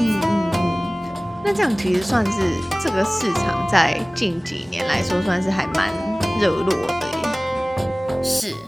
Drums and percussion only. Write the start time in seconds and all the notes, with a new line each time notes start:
0.21 riq, darbuka tek
0.52 riq, darbuka dum
0.84 riq
1.15 riq, darbuka tek
1.47 riq
1.55 riq
1.62 riq
1.70 riq
1.79 riq
1.86 riq
1.94 riq
2.01 riq
2.09 riq, darbuka dum
2.41 riq, darbuka tek
2.57 riq
3.04 riq, darbuka tek
3.35 riq, darbuka dum
3.68 riq
3.99 riq, darbuka tek
4.30 riq
4.62 riq, darbuka ka
4.94 riq, darbuka dum
5.25 riq, darbuka tek
5.42 riq
5.89 riq, darbuka tek
6.20 riq, darbuka dum
6.52 riq
6.83 riq, darbuka tek
7.15 riq
7.46 riq, darbuka ka
7.77 riq, darbuka dum
8.08 riq, darbuka tek
8.25 riq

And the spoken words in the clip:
嗯嗯嗯，那这样其实算是这个市场在近几年来说算是还蛮热络的耶。是